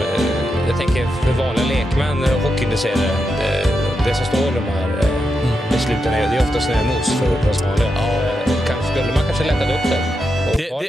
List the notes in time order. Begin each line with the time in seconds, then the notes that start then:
Already playing: F3 A3 C4 F4 A4 D5
0.00 C4 F4 A4
0.15 D2 F3 A3 C4 F4 A4, snare, closed hi-hat
0.51 F1 A3 C4 F4 A4
0.56 C5
0.71 muted overdriven electric guitar stroke
0.86 F1 A3 C4 F4 A4, kick, closed hi-hat
1.04 C4 F4 A4
1.21 F1 A3 C4 F4 A4, kick
1.38 C4 F4 A4
1.56 D2 F3 A3 C4 F4 A4, snare, closed hi-hat
1.74 kick, snare
1.91 F#1 A3 C4 F4 A4, kick
2.09 muted overdriven electric guitar stroke
2.24 G1 G3 B3 D4 G4 B4, kick, closed hi-hat
2.59 B3 D4 B4
2.76 B3 D4 B4
2.93 E1 G3 B3 D4 D5, snare, closed hi-hat
2.97 B4
3.28 G1 G3 B3 D4 E5
3.32 B4
3.47 muted overdriven electric guitar stroke
3.63 G1 G3 B3 D4 B4 D5, kick, closed hi-hat
3.80 B3 D4 B4
3.98 G1 G3 B3 D4 B4 F#5, kick
4.15 B3 D4 B4
4.32 E2 G3 B3 D4 B4, snare, closed hi-hat
4.66 E2 G3 B3 D4 B4
4.84 muted overdriven electric guitar stroke
4.99 D2 D3 F#3 D4 F#4 A4 D5, kick, closed hi-hat
5.35 D4 F#4 A4
5.52 D4 F#4 A4
5.70 C2 D3 D4 F#4 A4 F#5, snare, closed hi-hat
6.04 D2 D3 D4 F#4 A4 G5
6.22 muted overdriven electric guitar stroke
6.40 D2 D3 D4 F#4 A4 F#5, kick, closed hi-hat
6.57 D4 F#4 A4
6.73 D2 D3 D4 F#4 A5, kick
6.78 A4
6.92 D4 F#4 A4
7.07 C3 D3 D4, snare, closed hi-hat
7.11 F#4 A4
7.24 kick, snare
7.42 F#1 D3 D4 F#4 A4, kick
7.60 muted overdriven electric guitar stroke
7.75 G1 G3 B3 D4 G4 B4, kick, closed hi-hat
8.11 B3 D4 B4
8.29 B3 D4 B4
8.46 E1 G3 B3 D4 B4 D5, snare, closed hi-hat
8.79 G1 G3 B4 E5
8.83 B3 D4 B4
8.99 muted overdriven electric guitar stroke
9.15 G1 G3 B3 D4 B4 D5, kick, closed hi-hat
9.33 B3 D4 B4
9.49 G1 G3 B3 D4 B4 F#5, kick
9.53 B4
9.67 B3 D4 B4
9.84 E2 G3 B3 D4 B4, snare, closed hi-hat
10.02 snare
10.19 F#1 G3 B3 D4 B4 E5
10.38 muted overdriven electric guitar stroke
10.51 F3 A3 C4 F4 A4 F5, closed hi-hat